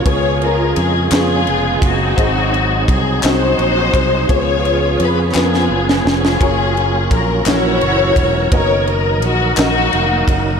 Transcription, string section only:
\new Staff \with { instrumentName = "String section" } { \time 6/8 \key cis \mixolydian \tempo 4. = 57 << { cis''8 ais'8 gis'8 gis'4 fis'8~ | fis'4 gis'8 bis'4. | cis''4 b'8 gis'4 gis'8~ | gis'4 ais'8 cis''4. |
cis''8 ais'8 fis'8 fis'4 r8 | } \\ { <eis' gis'>4. <b eis'>4 <bis dis'>8~ | <bis dis'>4 r8 <dis' fis'>4. | <eis' gis'>4. <b eis'>4 <cis' eis'>8~ | <cis' eis'>4 r8 <e' fis'>4. |
ais'4. <ais dis'>4. | } >> }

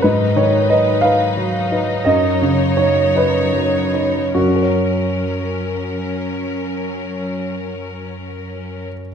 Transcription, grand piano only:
\new Staff \with { instrumentName = "Grand piano" } { \time 6/8 \key fis \major \tempo 4. = 50 << { b'8 cis''8 dis''8 eis''4. | dis''4 cis''8 b'4. | <fis, fis cis' fis' ais' cis''>2.~ | <fis, fis cis' fis' ais' cis''>2. | } \\ { gis,8 dis8 <dis' b'>8 <dis' b'>8 fis8 <dis' b'>8 | fis,8 cis8 dis'8 <dis' cis''>8 fis8 <dis' cis''>8 | r2. | r2. | } >> }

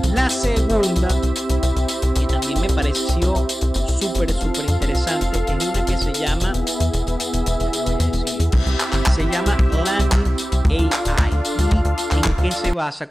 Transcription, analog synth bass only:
\new Staff \with { instrumentName = "Analog synth bass" } { \clef bass \time 4/4 \key c \major \tempo 4 = 113 c,16 c,16 r16 g,,16 c,16 g,,16 r16 c,16 c,16 c,16 r16 c,16 c,16 c,16 r16 c,16 | c,16 c,16 r16 g,,16 c,16 c,16 r16 c,16 c,16 c,16 r16 c,16 g,,16 c,16 r16 g,,16 | f,,16 f,,16 r16 f,16 f,,16 c,16 r16 f,,16 f,,16 f,,16 r16 f,,16 f,,16 f,,16 r16 f,,16 | e,,16 e,,16 r16 e,16 e,,16 e,,16 r16 e,,16 e,,16 e,,16 r16 e,,16 e,16 e,,16 r16 e,16 |
c,16 c,16 r16 g,,16 c,16 g,,16 r16 c,16 c,16 c,16 r16 c,16 c,16 c,16 r16 c,16 | d,16 d,16 r16 d,,16 d,16 d,16 r16 d,16 d,16 d,16 r16 d,16 d,,16 d,16 r16 d,,16 | }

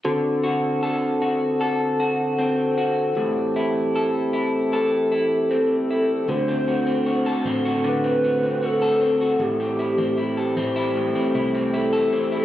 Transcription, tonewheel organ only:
<<
  \new Staff \with { instrumentName = "Tonewheel organ" } { \time 4/4 \key d \mixolydian \tempo 4 = 77 << { a'1~ | a'1 | fis'1 | g'1 | } \\ { fis'1 | g'1 | c'1~ | c'1 | } >> }
  \new Staff \with { instrumentName = "Tonewheel organ" } { \clef bass \time 4/4 \key d \mixolydian << { c'1~ | c'1 | a1~ | a1 | } \\ { d1 | e1 | d1 | e1 | } >> }
>>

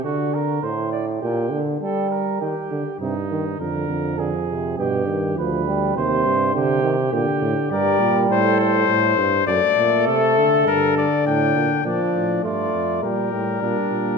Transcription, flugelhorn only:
\new Staff \with { instrumentName = "Flugelhorn" } { \time 4/4 \key g \phrygian \tempo 4 = 102 fis'8 bes'8 c''8 d''8 g'8 r8 a'8 bes'8 | g'4 ees'4 bes'4 aes'4 | g'4 b'4 c''4 g'4 | g'4 bes'4 a'4. r8 |
a'2. d'4 | d'4 f'4 g'4 d'4 | }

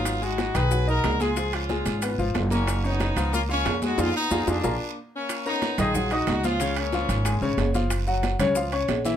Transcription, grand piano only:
\new Staff \with { instrumentName = "Grand piano" } { \time 4/4 \key ees \minor \tempo 4 = 183 <ges ees'>8 <aes aes'>4 <ees ees'>8 <ges ges'>8 <ees' ees''>4 <aes aes'>8 | <f f'>4 <aes aes'>4 <ces' ces''>8 <f f'>4 <bes bes'>8~ | <bes bes'>8 <des' des''>4 <f f'>8 <bes bes'>8 <f' f''>4 <aes aes'>8 | <ees' f' aes'>8 r8 <ees' f' aes'>8 <ees' f' aes'>8 <f' aes' bes'>8 r4. |
r8 <des' bes' bes''>4 <ees ees' ees''>8 <ges ges' ges''>8 <ees' ees'' ees'''>4 <f f' f''>8 | <des des' des''>4 <f f' f''>4 <aes aes' aes''>8 <des des' des''>4 <f f' f''>8~ | <f f' f''>8 <ges ges' ges''>4 <des des' des''>8 <f f' f''>8 <des' des'' des'''>4 <fes fes' fes''>8 | }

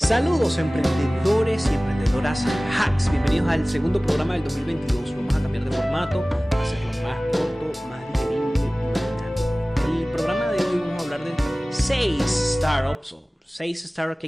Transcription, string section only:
\new Staff \with { instrumentName = "String section" } { \clef bass \time 4/4 \key g \major \tempo 4 = 74 << { <c e e'>2 <b, d d'>2 | <d g g' b'>1 | <c e e' a'>1 | <b, d d' fis'>1 | } \\ { g1 | b1 | a1 | fis1 | } >> }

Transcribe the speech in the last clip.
Saludos emprendedores y emprendedoras hacks. Bienvenidos al segundo programa del 2022. Vamos a cambiar de formato, hacerlo más corto, más digerible y más dinámico. En el programa de hoy vamos a hablar de seis startups o seis startups que